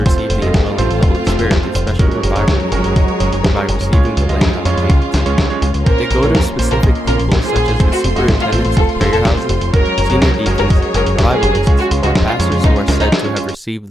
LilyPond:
<<
  \new Staff \with { instrumentName = "Violin section" } { \time 4/4 \key ges \lydian \tempo 4 = 124 r1 | r1 | r1 | bes'8. r16 bes'8. bes'8. bes'8. aes'8. |
r16 ges'8 ges'8 f'8. a'8. a'8. r8 | bes'8. r16 bes'8. bes'8. bes'8. aes'8. | r16 ges'8 ges'8 f'8. ees'8. ees'8. r8 | }
  \new Staff \with { instrumentName = "String section" } { \time 4/4 \key ges \lydian << { c'1 | <ges ges' bes'>1 | des'1 | c'''1~ |
c'''1 | <ges ges' bes'>1 | des'1 | } \\ { <a f'>1 | <aes' des''>1 | <aes f'>1 | bes1 |
<a f'>1 | <aes' des''>1 | <aes f'>1 | } >> }
  \new Staff \with { instrumentName = "Electric grand piano" } { \time 4/4 \key ges \lydian <a c' f' c''>8. <a c' f' ees''>8. <a c' f' c''>8 <a c' f' f''>8 <a c' f' a'>16 r8 <a c' f' c''>8. | <aes des' ges' bes'>8. <aes des' ges' des''>8. <aes des' ges' bes'>8 <aes des' ges' ees''>8 <aes des' ges' aes'>16 r8 <aes des' ges' bes'>8. | <aes des' f' des''>8. <aes des' f' ees''>8. <aes des' f' des''>8 <aes des' f' f''>8 r16 <aes des' f' des''>8 <aes des' f' des''>16 r8 | <bes des' f' c''>8. <bes des' f' des''>8. <bes des' f' c''>8 <bes des' f' ees''>8 <bes des' f' bes'>16 r8 <bes des' f' c''>8. |
<a c' f' c''>8. <a c' f' ees''>8. <a c' f' c''>8 <a c' f' f''>8 <a c' f' a'>16 r8 <a c' f' c''>8. | <aes des' ges' bes'>8. <aes des' ges' des''>8. <aes des' ges' bes'>8 <aes des' ges' ees''>8 <aes des' ges' aes'>16 r8 <aes des' ges' bes'>8. | <aes des' f' des''>8. <aes des' f' ees''>8. <aes des' f' des''>8 <aes des' f' f''>8 <aes des' f' bes'>16 r8 <aes des' f' des''>8. | }
  \new Staff \with { instrumentName = "Picked electric bass" } { \clef bass \time 4/4 \key ges \lydian f,,16 r16 f,,16 f,,16 a,,16 r16 a,,16 a,,16 f,,16 r16 f,,16 f,,16 f,,16 r16 f,,16 f,,16 | ges,,16 r16 ges,,16 ges,,16 des,16 r16 ges,,16 ges,,16 ges,,16 r16 ges,,16 ges,,16 ges,,16 r16 ges,,16 ges,,16 | des,16 r16 des,16 des,16 f,16 r16 f,16 f,16 des,16 r16 des,16 des,16 des,16 r16 des,16 des,16 | bes,,16 r16 bes,,16 bes,,16 f,16 r16 bes,,16 bes,,16 bes,,16 r16 bes,,16 bes,,16 bes,,16 r16 bes,,16 bes,,16 |
f,,16 r16 f,,16 f,,16 a,,16 r16 a,,16 a,,16 f,,16 r16 f,,16 f,,16 f,,16 r16 f,,16 f,,16 | ges,,16 r16 ges,,16 ges,,16 des,16 r16 ges,,16 ges,,16 ges,,16 r16 ges,,16 ges,,16 ges,,16 r16 ges,,16 ges,,16 | des,16 r16 des,16 des,16 f,16 r16 f,16 f,16 des,16 r16 des,16 des,16 r4 | }
  \new DrumStaff \with { instrumentName = "Drums" } \drummode { \time 4/4 <hh bd>16 hh16 hh16 hh16 <hh bd sn>16 hh16 hh16 hh16 <hh bd>16 hh16 <hh sn>16 hh16 <hh bd sn>16 hh16 hh16 hh16 | <hh bd>16 hh16 hh16 hh16 <hh bd sn>16 hh16 hh16 hh16 <hh bd>16 hh16 hh16 hh16 <hh bd sn>16 hh16 hh16 hh16 | <hh bd>16 hh16 hh16 hh16 <hh bd sn>16 hh16 hh16 hh16 <hh bd>16 hh16 <hh sn>16 hh16 <hh bd sn>16 hh16 hh16 hh16 | <hh bd>16 hh16 hh16 hh16 <hh bd sn>16 hh16 hh16 hh16 <hh bd>16 hh16 hh16 hh16 <hh bd sn>16 hh16 hh16 hh16 |
<hh bd>16 hh16 hh16 hh16 <hh bd sn>16 hh16 hh16 hh16 <hh bd>16 hh16 <hh sn>16 hh16 <hh bd sn>16 hh16 hh16 hh16 | <hh bd>16 hh16 hh16 hh16 <hh bd sn>16 hh16 hh16 hh16 <hh bd>16 hh16 hh16 hh16 <hh bd sn>16 hh16 hh16 hh16 | <hh bd>16 hh16 hh16 hh16 <hh bd sn>16 hh16 hh16 hh16 <hh bd>16 hh16 <hh sn>16 hh16 <hh sn>16 hh16 hh16 hh16 | }
>>